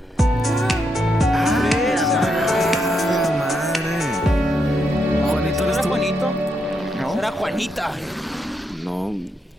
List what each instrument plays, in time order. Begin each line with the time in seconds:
0.18 string section C#3 E3 A3 B3 E4, grand piano B3, soft synth lead A5, kick, shaker
0.32 double bass section A1
0.44 double bass section A1, grand piano C#4, shaker
0.57 shaker
0.70 grand piano E4, finger snap, kick, shaker
0.95 double bass section A1, grand piano A4, shaker
1.21 string section D3 F#3 F#4 C#5, grand piano C#4, soft synth lead F#5, kick, shaker
1.46 double bass section D2, grand piano D4, shaker
1.71 grand piano C#4, soft synth lead F#5, finger snap, kick, shaker
1.97 double bass section A1, grand piano D4, shaker
2.10 shaker
2.22 string section E3, grand piano F#4, soft synth lead E5, kick, shaker
2.35 double bass section F#2
2.48 double bass section F#2, grand piano A4, shaker
2.60 shaker
2.73 grand piano C#4, finger snap, kick, shaker
2.99 double bass section F#2, grand piano E4, shaker
3.24 string section D3, grand piano C#4, kick, shaker
3.49 double bass section D2, grand piano D4, shaker
3.75 grand piano F#4, finger snap, kick, shaker
4.00 double bass section A1, grand piano A4, shaker
4.13 shaker
4.26 double bass section D2, string section C#3 D3 F#3 A3 F#4, grand piano C#4, soft synth lead D5, kick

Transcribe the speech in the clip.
Ah, Fresa, la madre. Ah, la madre. No, ¿Juanito no era tú? Juanito. ¿No? Era Juanita. No.